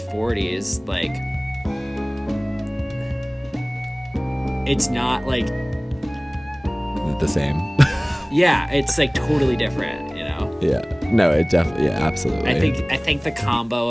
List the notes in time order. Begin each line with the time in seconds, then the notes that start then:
Already playing: F#2 A3 C#4 F#4 C#5
0.07 F5
0.29 kick, ride
0.39 G#1 A3 C4 F#4, kick, ride
0.73 kick
0.91 kick, snare, ride
1.03 C2 F#5, snare, hi-hat pedal, ride
1.34 kick
1.54 ride
1.64 C#2 G#3 C#4 E4 B4 G#5, kick, crash
1.96 G#3 C#4 E4 G#4, ride
2.17 ride
2.26 G#1 G#3 C#4 E4 C#5, snare, hi-hat pedal, ride
2.31 E5
2.59 C#5, ride
2.79 kick, ride
2.90 B1, ride
3.11 kick
3.23 ride
3.44 snare
3.53 B1 F#5, snare, hi-hat pedal, ride
3.75 snare
3.84 ride
4.05 ride
4.14 C2 G3 C4 D#4 A#4, kick, ride
4.18 G5
4.44 G3 C4 D#4 A4, ride
4.68 ride
4.75 G1 G3 C4 D#4 A4, snare
4.80 F5, hi-hat pedal, ride
5.09 D#5, ride
5.30 kick
5.39 B1 A3 C#4 D#4 B4, kick, ride
5.72 kick, ride
5.91 kick, snare
6.03 C#2 G#5, snare, hi-hat pedal, ride
6.33 kick, ride
6.54 ride
6.64 A#1 G3 D4 F4 A#4 A#5, kick, ride
6.94 G3 D4 F4 C5, ride
7.25 F2 G3 D4 F4 G4, snare
7.30 A5, hi-hat pedal, ride
7.59 ride
7.79 kick
7.90 D2 A#5, ride
8.11 kick
8.22 A5, ride
8.42 snare, ride
8.52 A#1 G5, snare, hi-hat pedal, ride
8.73 snare
8.83 ride
9.03 ride
9.14 B1 A3 D4 F#4 B4 G#5, kick, ride
9.45 A3 D4 F#4 A4, kick, ride
9.66 ride
9.75 F#1 A3 D4 F#4 B4 G#5, snare, hi-hat pedal, ride
9.80 A5
10.09 E5, ride
10.29 kick
10.38 E2 D4 E4 F#4 G#4, kick, ride
10.71 E5, kick, ride
10.91 kick, snare
11.01 F2 F#5, snare, hi-hat pedal, ride
11.23 snare
11.32 kick, ride
11.37 F#5
11.53 ride
11.64 F#1 F#3 A#3 F4 G#4, kick, ride
11.68 G#5
11.95 F#3 A#3 F4 A#4, ride
12.00 F#5
12.17 ride
12.26 C#2 F#3 A#3 F4 G#4, snare, hi-hat pedal, ride
12.30 F5
12.58 C#5, ride
12.79 kick, ride
12.89 C#2, ride
13.10 kick
13.22 F5, ride
13.52 D2 F#5, snare, hi-hat pedal, ride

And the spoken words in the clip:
forties. Like, it's not like The same. yeah, it's like totally different. You know. yeah. No, it definitely. Yeah, absolutely. I think I think the combo